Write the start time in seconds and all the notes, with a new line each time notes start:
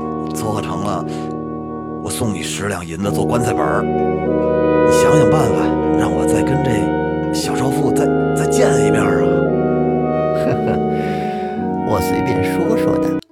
Already playing: D#2 A#2 D#3 A#3 F#4
3.03 D#2 D#3 A#3 F#4 F#5
3.65 F#3
4.25 D#4 B4 D#5
5.36 F#3 A#4 F#5
5.89 F3
7.43 D#2 D#3 C4 G#4 F#5
7.95 F5
8.45 D#3 C4
8.96 F3
9.45 F#3 B3 F#4 D#5
9.98 D#5
10.50 F#3 A3 F#5
11.04 G#3
11.57 F#2 D#3 A#3 A#4 F#5
12.10 C#4
12.62 D#4 B4 D#5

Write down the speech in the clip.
撮合成了，我送你十两银子做棺材本儿。你想想办法，让我再跟这小少妇再再见一面啊。呵呵。我随便说说的，